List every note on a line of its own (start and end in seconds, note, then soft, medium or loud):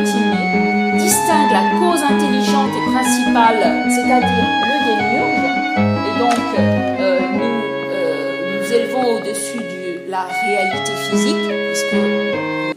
0.00 0.11 G#3 soft
0.00 0.34 G#5 soft
0.12 0.30 G#3 soft
0.12 0.31 D#4 soft
0.32 0.64 F#3 soft
0.32 1.13 F#5 medium
0.52 0.70 G#3 soft
0.52 0.70 D#4 soft
0.72 0.91 G#3 soft
0.92 1.09 G#3 soft
0.92 1.09 D#4 soft
1.11 1.30 C#3 soft
1.11 1.91 A5 medium
1.31 1.48 G#3 soft
1.31 1.48 E4 soft
1.50 1.69 G#3 soft
1.70 1.87 G#3 soft
1.70 1.87 E4 soft
1.90 2.20 C#4 soft
1.90 2.66 G#5 soft
2.08 2.26 G#3 soft
2.08 2.26 E4 soft
2.27 2.45 G#3 soft
2.46 2.64 G#3 soft
2.46 2.64 E4 soft
2.66 2.85 D#3 medium
2.66 3.06 B5 medium
2.86 3.03 B3 soft
2.86 3.03 D#4 soft
3.05 3.24 B3 soft
3.05 3.45 G#5 medium
3.25 3.42 B3 soft
3.25 3.42 D#4 soft
3.43 3.63 D#4 soft
3.43 4.23 F#5 medium
3.64 3.81 B3 soft
3.64 3.81 D#4 soft
3.84 4.02 B3 soft
4.03 4.20 B3 soft
4.03 4.20 D#4 soft
4.21 4.40 F#2 medium
4.21 5.00 G#5 medium
4.41 4.58 C#4 soft
4.41 4.59 D#4 soft
4.61 4.79 C#4 soft
4.80 4.97 C#4 soft
4.80 4.97 D#4 soft
4.99 5.30 C#3 soft
4.99 5.78 F#5 medium
5.18 5.35 C#4 soft
5.18 5.35 D#4 soft
5.37 5.55 C#4 soft
5.56 5.73 C#4 soft
5.56 5.74 D#4 soft
5.76 5.95 G#2 medium
5.76 6.55 E5 medium
5.95 6.13 C#4 soft
5.95 6.13 E4 soft
6.15 6.35 C#4 soft
6.36 6.54 C#4 soft
6.36 6.54 E4 soft
6.56 6.75 G#2 medium
6.56 6.96 D#5 medium
6.76 6.94 C4 soft
6.76 6.94 F#4 soft
6.96 7.17 C4 soft
6.96 7.40 C5 medium
7.19 7.35 C4 soft
7.19 7.37 F#4 soft
7.34 10.67 C#3 soft
7.34 10.67 C#4 soft
7.34 10.68 E4 soft
7.34 9.89 C#5 soft
10.30 10.73 F#5 soft
10.71 11.11 C#3 medium
10.71 11.52 E5 medium
11.12 11.88 G#3 soft
11.12 11.88 E4 soft
11.50 12.34 C#5 medium
11.92 12.28 G#3 soft
11.92 12.29 E4 soft
12.32 12.72 D#3 medium
12.32 12.72 C5 medium